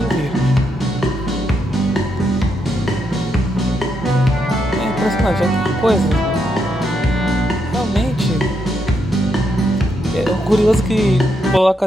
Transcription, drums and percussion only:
0.10 cross-stick loud
0.10 closed hi-hat medium
0.35 cross-stick medium
0.35 open hi-hat medium
0.57 kick loud
0.57 closed hi-hat medium
0.80 closed hi-hat medium
1.03 cross-stick loud
1.03 closed hi-hat medium
1.28 closed hi-hat medium
1.49 kick loud
1.49 closed hi-hat medium
1.73 closed hi-hat medium
1.96 cross-stick loud
1.96 closed hi-hat medium
2.20 open hi-hat medium
2.42 kick loud
2.42 closed hi-hat medium
2.66 closed hi-hat medium
2.88 cross-stick loud
2.88 closed hi-hat medium
3.12 closed hi-hat medium
3.34 kick loud
3.34 closed hi-hat medium
3.59 closed hi-hat medium
3.81 cross-stick loud
3.81 closed hi-hat medium
4.05 closed hi-hat medium
4.27 kick loud
4.27 closed hi-hat medium
4.49 closed hi-hat medium
4.49 tambourine medium
4.73 cross-stick loud
4.73 closed hi-hat medium
4.97 closed hi-hat medium
4.97 tambourine medium
5.19 kick loud
5.19 closed hi-hat medium
5.43 closed hi-hat medium
5.43 tambourine medium
5.65 cross-stick loud
5.65 closed hi-hat medium
5.89 closed hi-hat medium
5.89 tambourine medium
6.11 kick loud
6.11 closed hi-hat medium
6.34 closed hi-hat medium
6.34 tambourine medium
6.57 cross-stick loud
6.57 closed hi-hat medium
6.82 closed hi-hat loud
6.82 tambourine medium
7.04 kick loud
7.04 closed hi-hat medium
7.27 closed hi-hat medium
7.27 tambourine medium
7.50 cross-stick loud
7.50 closed hi-hat medium
7.73 closed hi-hat loud
7.73 tambourine medium
7.95 kick loud
7.95 closed hi-hat medium
8.18 closed hi-hat medium
8.18 tambourine medium
8.41 cross-stick loud
8.41 closed hi-hat medium
8.66 closed hi-hat medium
8.66 tambourine medium
8.88 kick loud
8.88 closed hi-hat medium
9.12 closed hi-hat medium
9.12 tambourine medium
9.34 cross-stick loud
9.34 closed hi-hat medium
9.58 open hi-hat medium
9.58 tambourine medium
9.81 kick loud
9.81 closed hi-hat medium
10.04 closed hi-hat medium
10.04 tambourine medium
10.27 cross-stick loud
10.27 closed hi-hat medium
10.51 closed hi-hat medium
10.51 tambourine medium
10.74 kick loud
10.74 closed hi-hat medium
10.97 closed hi-hat medium
10.97 tambourine medium
11.20 cross-stick loud
11.20 closed hi-hat medium
11.43 cross-stick medium
11.43 closed hi-hat medium
11.43 tambourine medium

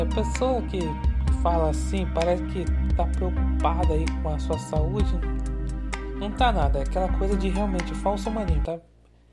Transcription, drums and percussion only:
0.11 closed hi-hat medium
0.34 finger snap loud
0.34 closed hi-hat medium
0.81 closed hi-hat medium
1.04 kick loud
1.28 kick loud
1.28 closed hi-hat medium
1.74 closed hi-hat medium
1.97 closed hi-hat medium
2.21 finger snap loud
2.21 closed hi-hat medium
2.67 closed hi-hat medium
2.90 kick loud
3.14 closed hi-hat medium
3.60 closed hi-hat medium
3.83 kick loud
3.83 closed hi-hat medium
4.07 finger snap loud
4.07 closed hi-hat medium
4.53 closed hi-hat medium
4.76 kick loud
5.00 kick loud
5.00 closed hi-hat medium
5.46 closed hi-hat medium
5.69 closed hi-hat medium
5.93 finger snap loud
5.93 closed hi-hat medium
6.39 closed hi-hat medium
6.62 kick medium
6.86 closed hi-hat medium
7.32 closed hi-hat medium
7.55 closed hi-hat medium
7.79 finger snap loud
7.79 closed hi-hat medium
8.25 closed hi-hat medium
8.48 kick loud

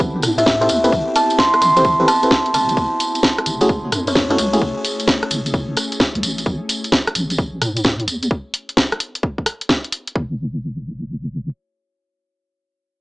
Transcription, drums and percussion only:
0.00 kick loud
0.00 tambourine soft
0.22 cross-stick medium
0.22 open hi-hat loud
0.22 tambourine medium
0.38 closed hi-hat medium
0.38 tambourine medium
0.46 kick loud
0.46 snare loud
0.46 tambourine soft
0.62 closed hi-hat medium
0.69 open hi-hat loud
0.69 tambourine loud
0.84 closed hi-hat medium
0.84 tambourine medium
0.92 kick loud
0.92 tambourine soft
1.16 open hi-hat loud
1.16 tambourine loud
1.30 closed hi-hat medium
1.30 tambourine medium
1.39 kick loud
1.39 snare loud
1.39 tambourine soft
1.54 cross-stick medium
1.54 closed hi-hat soft
1.62 open hi-hat loud
1.62 tambourine loud
1.76 closed hi-hat medium
1.76 tambourine medium
1.84 kick loud
1.84 tambourine soft
2.08 cross-stick medium
2.08 open hi-hat loud
2.08 tambourine medium
2.23 closed hi-hat medium
2.23 tambourine medium
2.31 kick loud
2.31 snare loud
2.46 closed hi-hat medium
2.54 open hi-hat loud
2.54 tambourine loud
2.69 closed hi-hat medium
2.69 tambourine medium
2.77 kick loud
2.77 tambourine soft
3.00 open hi-hat loud
3.00 tambourine medium
3.15 closed hi-hat medium
3.15 tambourine medium
3.23 kick loud
3.23 snare loud
3.38 cross-stick medium
3.38 closed hi-hat soft
3.46 open hi-hat loud
3.46 tambourine medium
3.61 closed hi-hat medium
3.61 tambourine soft
3.69 kick loud
3.69 tambourine soft
3.92 cross-stick medium
3.92 open hi-hat loud
3.92 tambourine medium
4.07 closed hi-hat medium
4.07 tambourine medium
4.15 kick loud
4.15 snare loud
4.31 closed hi-hat medium
4.38 open hi-hat loud
4.38 tambourine medium
4.53 closed hi-hat medium
4.53 tambourine medium
4.62 kick loud
4.62 tambourine soft
4.85 open hi-hat loud
4.85 tambourine medium
5.00 closed hi-hat medium
5.00 tambourine soft
5.08 kick loud
5.08 snare loud
5.08 tambourine soft
5.23 cross-stick medium
5.23 closed hi-hat soft
5.31 open hi-hat loud
5.31 tambourine loud
5.46 closed hi-hat medium
5.46 tambourine medium
5.54 kick loud
5.54 tambourine soft
5.77 cross-stick medium
5.77 open hi-hat loud
5.77 tambourine medium
5.92 closed hi-hat medium
5.92 tambourine soft
6.00 kick loud
6.00 snare loud
6.00 tambourine soft
6.15 closed hi-hat medium
6.23 open hi-hat loud
6.23 tambourine medium
6.38 closed hi-hat medium
6.38 tambourine soft
6.46 kick loud
6.46 tambourine soft
6.69 open hi-hat loud
6.69 tambourine medium
6.84 closed hi-hat medium
6.84 tambourine medium
6.92 kick loud
6.92 snare loud
7.07 cross-stick medium
7.07 closed hi-hat soft
7.15 open hi-hat loud
7.15 tambourine medium
7.30 closed hi-hat medium
7.30 tambourine medium
7.38 kick loud
7.38 tambourine soft
7.62 cross-stick medium
7.62 open hi-hat loud
7.62 tambourine medium
7.76 closed hi-hat medium
7.76 tambourine medium
7.84 kick loud
7.84 snare loud
7.84 tambourine soft
8.00 closed hi-hat medium
8.08 open hi-hat loud
8.08 tambourine medium
8.23 closed hi-hat medium
8.23 tambourine medium
8.31 kick loud
8.54 open hi-hat loud
8.69 closed hi-hat medium
8.77 kick loud
8.77 snare loud
8.92 cross-stick medium
8.92 closed hi-hat soft
9.00 open hi-hat loud
9.15 closed hi-hat medium
9.23 kick loud
9.38 kick medium
9.46 cross-stick medium
9.46 open hi-hat loud
9.61 closed hi-hat medium
9.69 kick loud
9.69 snare loud
9.84 closed hi-hat medium
9.92 open hi-hat loud
10.07 closed hi-hat medium
10.16 kick loud

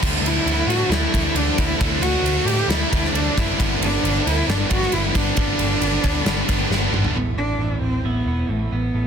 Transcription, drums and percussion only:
0.03 kick loud
0.03 splash medium
0.03 crash loud
0.26 ride medium
0.47 ride medium
0.70 ride medium
0.92 snare loud
0.92 ride loud
1.14 kick medium
1.14 ride medium
1.36 ride loud
1.58 kick medium
1.58 ride medium
1.81 kick loud
1.81 ride loud
2.03 ride medium
2.26 ride loud
2.48 ride medium
2.70 snare loud
2.70 ride loud
2.93 kick medium
2.93 ride medium
3.05 snare soft
3.15 ride loud
3.38 kick loud
3.38 ride medium
3.60 kick loud
3.60 ride loud
3.82 ride medium
4.05 ride loud
4.27 ride medium
4.50 snare loud
4.50 ride loud
4.71 kick medium
4.71 ride medium
4.82 snare soft
4.92 ride loud
5.15 kick medium
5.15 ride medium
5.37 kick loud
5.37 ride loud
5.59 ride medium
5.82 ride loud
6.04 kick medium
6.04 ride medium
6.26 snare loud
6.26 ride loud
6.49 kick medium
6.49 ride medium
6.71 snare medium
6.94 mid tom loud
7.04 floor tom medium

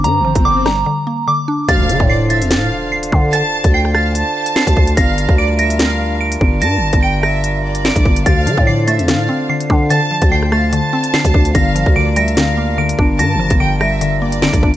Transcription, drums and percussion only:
0.04 closed hi-hat medium
0.35 kick loud
0.35 closed hi-hat medium
0.66 cross-stick medium
0.66 snare medium
1.69 kick loud
1.69 closed hi-hat medium
1.89 closed hi-hat medium
2.00 kick loud
2.30 closed hi-hat medium
2.42 closed hi-hat medium
2.51 snare loud
2.51 closed hi-hat medium
3.03 closed hi-hat medium
3.12 kick loud
3.33 closed hi-hat medium
3.64 kick loud
3.64 closed hi-hat medium
3.85 cross-stick medium
3.95 cross-stick medium
4.15 closed hi-hat medium
4.46 closed hi-hat medium
4.56 snare loud
4.67 kick medium
4.67 closed hi-hat medium
4.77 kick loud
4.87 closed hi-hat medium
4.97 kick loud
4.97 closed hi-hat medium
5.18 closed hi-hat medium
5.29 kick loud
5.59 closed hi-hat medium
5.70 closed hi-hat medium
5.79 snare loud
5.79 closed hi-hat medium
6.32 closed hi-hat medium
6.41 kick loud
6.62 closed hi-hat medium
6.93 kick loud
6.93 closed hi-hat medium
7.23 cross-stick medium
7.44 closed hi-hat medium
7.75 closed hi-hat medium
7.85 snare loud
7.96 kick medium
7.96 closed hi-hat medium
8.05 kick loud
8.16 closed hi-hat medium
8.26 kick loud
8.26 closed hi-hat medium
8.47 closed hi-hat medium
8.57 kick loud
8.88 closed hi-hat medium
8.99 closed hi-hat medium
9.08 snare loud
9.08 closed hi-hat medium
9.61 closed hi-hat medium
9.70 kick loud
9.90 closed hi-hat medium
10.22 kick loud
10.22 closed hi-hat medium
10.43 cross-stick medium
10.52 cross-stick medium
10.73 closed hi-hat medium
11.04 closed hi-hat medium
11.14 snare loud
11.25 kick medium
11.25 closed hi-hat medium
11.34 kick loud
11.45 closed hi-hat medium
11.55 kick loud
11.55 closed hi-hat medium
11.76 closed hi-hat medium
11.86 kick loud
12.16 closed hi-hat medium
12.28 closed hi-hat medium
12.37 snare loud
12.37 closed hi-hat medium
12.89 closed hi-hat medium
12.99 kick loud
13.19 closed hi-hat medium
13.50 kick loud
13.50 closed hi-hat medium
13.81 cross-stick medium
14.01 closed hi-hat medium
14.32 closed hi-hat medium
14.42 snare loud
14.53 kick medium
14.53 closed hi-hat medium
14.63 kick loud
14.74 closed hi-hat medium

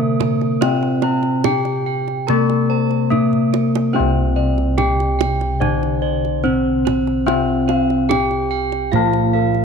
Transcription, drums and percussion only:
0.20 kendang high medium
0.20 kendang low medium
0.41 kendang slap soft
0.62 kendang high medium
0.83 kendang slap soft
1.02 kendang high medium
1.23 kendang slap soft
1.44 kendang high medium
1.44 kendang low medium
1.65 kendang slap soft
2.08 kendang slap soft
2.28 kendang low medium
2.50 kendang slap soft
2.91 kendang slap soft
3.12 kendang low medium
3.33 kendang low soft
3.54 kendang high medium
3.75 kendang high medium
4.58 kendang slap soft
4.78 kendang high medium
4.78 kendang low medium
5.00 kendang slap soft
5.21 kendang high medium
5.41 kendang slap soft
5.62 kendang low medium
5.83 kendang slap soft
6.25 kendang slap soft
6.45 kendang low soft
6.87 kendang high medium
6.87 kendang low soft
7.07 kendang slap soft
7.28 kendang high soft
7.69 kendang high soft
7.90 kendang slap soft
8.11 kendang high medium
8.11 kendang low soft
8.31 kendang slap soft
8.72 kendang slap soft
8.93 kendang low medium
9.13 kendang slap soft
9.54 kendang slap soft

